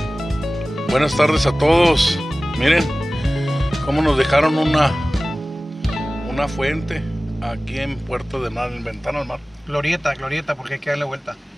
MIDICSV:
0, 0, Header, 1, 5, 480
1, 0, Start_track
1, 0, Key_signature, 3, "major"
1, 0, Tempo, 472813
1, 1387, Time_signature, 4, 2, 24, 8
1, 11271, End_track
2, 0, Start_track
2, 0, Title_t, "Clean electric guitar"
2, 0, Program_c, 0, 27
2, 0, Note_on_c, 0, 75, 68
2, 193, Note_off_c, 0, 75, 0
2, 200, Note_on_c, 0, 76, 69
2, 435, Note_off_c, 0, 76, 0
2, 440, Note_on_c, 0, 73, 71
2, 672, Note_off_c, 0, 73, 0
2, 672, Note_on_c, 0, 69, 68
2, 790, Note_off_c, 0, 69, 0
2, 790, Note_on_c, 0, 73, 58
2, 899, Note_off_c, 0, 73, 0
2, 904, Note_on_c, 0, 76, 73
2, 1136, Note_off_c, 0, 76, 0
2, 1140, Note_on_c, 0, 71, 70
2, 1379, Note_off_c, 0, 71, 0
2, 1383, Note_on_c, 0, 73, 71
2, 1505, Note_off_c, 0, 73, 0
2, 1505, Note_on_c, 0, 71, 61
2, 1741, Note_on_c, 0, 68, 51
2, 1745, Note_off_c, 0, 71, 0
2, 1862, Note_on_c, 0, 71, 71
2, 1863, Note_off_c, 0, 68, 0
2, 2101, Note_on_c, 0, 69, 73
2, 2102, Note_off_c, 0, 71, 0
2, 2221, Note_on_c, 0, 71, 62
2, 2222, Note_off_c, 0, 69, 0
2, 2342, Note_off_c, 0, 71, 0
2, 2342, Note_on_c, 0, 73, 78
2, 2456, Note_off_c, 0, 73, 0
2, 2460, Note_on_c, 0, 68, 54
2, 2576, Note_off_c, 0, 68, 0
2, 2576, Note_on_c, 0, 71, 68
2, 2699, Note_off_c, 0, 71, 0
2, 2699, Note_on_c, 0, 73, 55
2, 2819, Note_on_c, 0, 69, 74
2, 2820, Note_off_c, 0, 73, 0
2, 2938, Note_on_c, 0, 73, 62
2, 2940, Note_off_c, 0, 69, 0
2, 3051, Note_on_c, 0, 69, 67
2, 3060, Note_off_c, 0, 73, 0
2, 3168, Note_on_c, 0, 71, 61
2, 3176, Note_off_c, 0, 69, 0
2, 3287, Note_off_c, 0, 71, 0
2, 3291, Note_on_c, 0, 73, 65
2, 3407, Note_on_c, 0, 68, 57
2, 3416, Note_off_c, 0, 73, 0
2, 3530, Note_on_c, 0, 73, 64
2, 3534, Note_off_c, 0, 68, 0
2, 3642, Note_off_c, 0, 73, 0
2, 3654, Note_on_c, 0, 73, 60
2, 3764, Note_off_c, 0, 73, 0
2, 3768, Note_on_c, 0, 75, 65
2, 4013, Note_off_c, 0, 75, 0
2, 4013, Note_on_c, 0, 76, 64
2, 4256, Note_off_c, 0, 76, 0
2, 4262, Note_on_c, 0, 73, 67
2, 4496, Note_on_c, 0, 69, 65
2, 4500, Note_off_c, 0, 73, 0
2, 4607, Note_on_c, 0, 73, 52
2, 4617, Note_off_c, 0, 69, 0
2, 4721, Note_off_c, 0, 73, 0
2, 4725, Note_on_c, 0, 76, 75
2, 4963, Note_on_c, 0, 71, 66
2, 4971, Note_off_c, 0, 76, 0
2, 5245, Note_off_c, 0, 71, 0
2, 5245, Note_on_c, 0, 73, 51
2, 5284, Note_off_c, 0, 73, 0
2, 5284, Note_on_c, 0, 76, 57
2, 5325, Note_on_c, 0, 81, 56
2, 5395, Note_off_c, 0, 76, 0
2, 5409, Note_off_c, 0, 81, 0
2, 5978, Note_on_c, 0, 73, 57
2, 6016, Note_off_c, 0, 73, 0
2, 6016, Note_on_c, 0, 76, 56
2, 6056, Note_on_c, 0, 81, 63
2, 10604, Note_off_c, 0, 81, 0
2, 10625, Note_off_c, 0, 76, 0
2, 11271, End_track
3, 0, Start_track
3, 0, Title_t, "Clean electric guitar"
3, 0, Program_c, 1, 27
3, 0, Note_on_c, 1, 45, 68
3, 0, Note_on_c, 1, 52, 54
3, 0, Note_on_c, 1, 61, 46
3, 0, Note_on_c, 1, 68, 51
3, 178, Note_off_c, 1, 52, 0
3, 182, Note_on_c, 1, 52, 51
3, 674, Note_on_c, 1, 56, 49
3, 898, Note_off_c, 1, 45, 0
3, 910, Note_on_c, 1, 45, 58
3, 1139, Note_off_c, 1, 45, 0
3, 1144, Note_on_c, 1, 47, 58
3, 1384, Note_off_c, 1, 47, 0
3, 1388, Note_on_c, 1, 49, 61
3, 1391, Note_off_c, 1, 68, 0
3, 1395, Note_on_c, 1, 64, 52
3, 1624, Note_off_c, 1, 61, 0
3, 1628, Note_on_c, 1, 59, 53
3, 1750, Note_off_c, 1, 59, 0
3, 1750, Note_on_c, 1, 61, 44
3, 1863, Note_off_c, 1, 64, 0
3, 1867, Note_on_c, 1, 64, 53
3, 1991, Note_off_c, 1, 64, 0
3, 1991, Note_on_c, 1, 66, 44
3, 2022, Note_off_c, 1, 52, 0
3, 2022, Note_off_c, 1, 56, 0
3, 2105, Note_off_c, 1, 49, 0
3, 2110, Note_on_c, 1, 52, 57
3, 2599, Note_on_c, 1, 59, 53
3, 2837, Note_on_c, 1, 44, 52
3, 3279, Note_off_c, 1, 44, 0
3, 3280, Note_off_c, 1, 59, 0
3, 3302, Note_on_c, 1, 49, 55
3, 3303, Note_off_c, 1, 61, 0
3, 3304, Note_off_c, 1, 66, 0
3, 3311, Note_on_c, 1, 64, 53
3, 3547, Note_on_c, 1, 59, 47
3, 3674, Note_off_c, 1, 59, 0
3, 3674, Note_on_c, 1, 61, 41
3, 3779, Note_off_c, 1, 64, 0
3, 3791, Note_on_c, 1, 64, 47
3, 3908, Note_off_c, 1, 64, 0
3, 3908, Note_on_c, 1, 66, 46
3, 3938, Note_off_c, 1, 52, 0
3, 4020, Note_off_c, 1, 49, 0
3, 4023, Note_on_c, 1, 52, 46
3, 4504, Note_on_c, 1, 59, 48
3, 4743, Note_on_c, 1, 49, 62
3, 4971, Note_off_c, 1, 49, 0
3, 4975, Note_on_c, 1, 47, 48
3, 5191, Note_off_c, 1, 52, 0
3, 5192, Note_off_c, 1, 59, 0
3, 5213, Note_off_c, 1, 47, 0
3, 5217, Note_on_c, 1, 45, 55
3, 5222, Note_off_c, 1, 66, 0
3, 5225, Note_off_c, 1, 61, 0
3, 5266, Note_on_c, 1, 52, 55
3, 5317, Note_on_c, 1, 56, 52
3, 5367, Note_on_c, 1, 61, 49
3, 5420, Note_on_c, 1, 68, 42
3, 5450, Note_off_c, 1, 45, 0
3, 5926, Note_on_c, 1, 45, 53
3, 5956, Note_off_c, 1, 56, 0
3, 5956, Note_off_c, 1, 68, 0
3, 5978, Note_off_c, 1, 52, 0
3, 5982, Note_on_c, 1, 52, 52
3, 6032, Note_on_c, 1, 56, 50
3, 6078, Note_off_c, 1, 61, 0
3, 6082, Note_on_c, 1, 61, 53
3, 10580, Note_off_c, 1, 45, 0
3, 10608, Note_off_c, 1, 52, 0
3, 10633, Note_off_c, 1, 56, 0
3, 10658, Note_off_c, 1, 61, 0
3, 11271, End_track
4, 0, Start_track
4, 0, Title_t, "Fingered electric bass"
4, 0, Program_c, 2, 33
4, 70, Note_on_c, 2, 33, 70
4, 286, Note_off_c, 2, 33, 0
4, 428, Note_on_c, 2, 33, 76
4, 644, Note_off_c, 2, 33, 0
4, 906, Note_on_c, 2, 33, 67
4, 1146, Note_on_c, 2, 44, 93
4, 1161, Note_off_c, 2, 33, 0
4, 1362, Note_off_c, 2, 44, 0
4, 1384, Note_on_c, 2, 37, 87
4, 1709, Note_off_c, 2, 37, 0
4, 1745, Note_on_c, 2, 32, 76
4, 1961, Note_off_c, 2, 32, 0
4, 1989, Note_on_c, 2, 42, 75
4, 2202, Note_off_c, 2, 42, 0
4, 2344, Note_on_c, 2, 37, 72
4, 2560, Note_off_c, 2, 37, 0
4, 2577, Note_on_c, 2, 37, 70
4, 2903, Note_off_c, 2, 37, 0
4, 2937, Note_on_c, 2, 32, 72
4, 3047, Note_off_c, 2, 32, 0
4, 3177, Note_on_c, 2, 35, 70
4, 3287, Note_off_c, 2, 35, 0
4, 3299, Note_on_c, 2, 49, 86
4, 3623, Note_off_c, 2, 49, 0
4, 3656, Note_on_c, 2, 35, 73
4, 3873, Note_off_c, 2, 35, 0
4, 3893, Note_on_c, 2, 37, 65
4, 4112, Note_off_c, 2, 37, 0
4, 4256, Note_on_c, 2, 37, 80
4, 4473, Note_off_c, 2, 37, 0
4, 4732, Note_on_c, 2, 37, 70
4, 4971, Note_off_c, 2, 37, 0
4, 4971, Note_on_c, 2, 40, 80
4, 5190, Note_off_c, 2, 40, 0
4, 5214, Note_on_c, 2, 33, 77
4, 5349, Note_off_c, 2, 33, 0
4, 5933, Note_on_c, 2, 33, 80
4, 10543, Note_off_c, 2, 33, 0
4, 11271, End_track
5, 0, Start_track
5, 0, Title_t, "Drums"
5, 185, Note_on_c, 9, 42, 61
5, 287, Note_off_c, 9, 42, 0
5, 304, Note_on_c, 9, 42, 53
5, 308, Note_on_c, 9, 36, 65
5, 406, Note_off_c, 9, 42, 0
5, 409, Note_off_c, 9, 36, 0
5, 422, Note_on_c, 9, 42, 52
5, 524, Note_off_c, 9, 42, 0
5, 542, Note_on_c, 9, 38, 26
5, 643, Note_off_c, 9, 38, 0
5, 663, Note_on_c, 9, 42, 51
5, 764, Note_off_c, 9, 42, 0
5, 901, Note_on_c, 9, 38, 102
5, 901, Note_on_c, 9, 42, 58
5, 1002, Note_off_c, 9, 38, 0
5, 1002, Note_off_c, 9, 42, 0
5, 1141, Note_on_c, 9, 42, 53
5, 1243, Note_off_c, 9, 42, 0
5, 1265, Note_on_c, 9, 42, 55
5, 1367, Note_off_c, 9, 42, 0
5, 1381, Note_on_c, 9, 42, 46
5, 1386, Note_on_c, 9, 36, 91
5, 1482, Note_off_c, 9, 42, 0
5, 1488, Note_off_c, 9, 36, 0
5, 1628, Note_on_c, 9, 42, 54
5, 1729, Note_off_c, 9, 42, 0
5, 1746, Note_on_c, 9, 36, 71
5, 1747, Note_on_c, 9, 42, 46
5, 1847, Note_off_c, 9, 36, 0
5, 1849, Note_off_c, 9, 42, 0
5, 1872, Note_on_c, 9, 38, 86
5, 1872, Note_on_c, 9, 42, 53
5, 1973, Note_off_c, 9, 38, 0
5, 1973, Note_off_c, 9, 42, 0
5, 1986, Note_on_c, 9, 36, 70
5, 2087, Note_off_c, 9, 36, 0
5, 2116, Note_on_c, 9, 42, 53
5, 2217, Note_off_c, 9, 42, 0
5, 2237, Note_on_c, 9, 42, 48
5, 2338, Note_off_c, 9, 42, 0
5, 2352, Note_on_c, 9, 42, 57
5, 2453, Note_off_c, 9, 42, 0
5, 2595, Note_on_c, 9, 42, 52
5, 2696, Note_off_c, 9, 42, 0
5, 2709, Note_on_c, 9, 42, 51
5, 2810, Note_off_c, 9, 42, 0
5, 2834, Note_on_c, 9, 38, 97
5, 2834, Note_on_c, 9, 42, 58
5, 2935, Note_off_c, 9, 38, 0
5, 2935, Note_off_c, 9, 42, 0
5, 3070, Note_on_c, 9, 42, 54
5, 3171, Note_off_c, 9, 42, 0
5, 3300, Note_on_c, 9, 36, 93
5, 3301, Note_on_c, 9, 42, 55
5, 3402, Note_off_c, 9, 36, 0
5, 3403, Note_off_c, 9, 42, 0
5, 3544, Note_on_c, 9, 42, 55
5, 3646, Note_off_c, 9, 42, 0
5, 3658, Note_on_c, 9, 36, 69
5, 3760, Note_off_c, 9, 36, 0
5, 3784, Note_on_c, 9, 38, 95
5, 3784, Note_on_c, 9, 42, 47
5, 3885, Note_off_c, 9, 38, 0
5, 3885, Note_off_c, 9, 42, 0
5, 4028, Note_on_c, 9, 42, 54
5, 4129, Note_off_c, 9, 42, 0
5, 4139, Note_on_c, 9, 36, 75
5, 4146, Note_on_c, 9, 42, 54
5, 4241, Note_off_c, 9, 36, 0
5, 4247, Note_off_c, 9, 42, 0
5, 4265, Note_on_c, 9, 42, 56
5, 4367, Note_off_c, 9, 42, 0
5, 4501, Note_on_c, 9, 42, 54
5, 4603, Note_off_c, 9, 42, 0
5, 4740, Note_on_c, 9, 48, 51
5, 4841, Note_off_c, 9, 48, 0
5, 4978, Note_on_c, 9, 45, 75
5, 5080, Note_off_c, 9, 45, 0
5, 5098, Note_on_c, 9, 43, 69
5, 5200, Note_off_c, 9, 43, 0
5, 5216, Note_on_c, 9, 36, 91
5, 5221, Note_on_c, 9, 38, 68
5, 5318, Note_off_c, 9, 36, 0
5, 5323, Note_off_c, 9, 38, 0
5, 5931, Note_on_c, 9, 49, 77
5, 5933, Note_on_c, 9, 36, 92
5, 6033, Note_off_c, 9, 49, 0
5, 6035, Note_off_c, 9, 36, 0
5, 11271, End_track
0, 0, End_of_file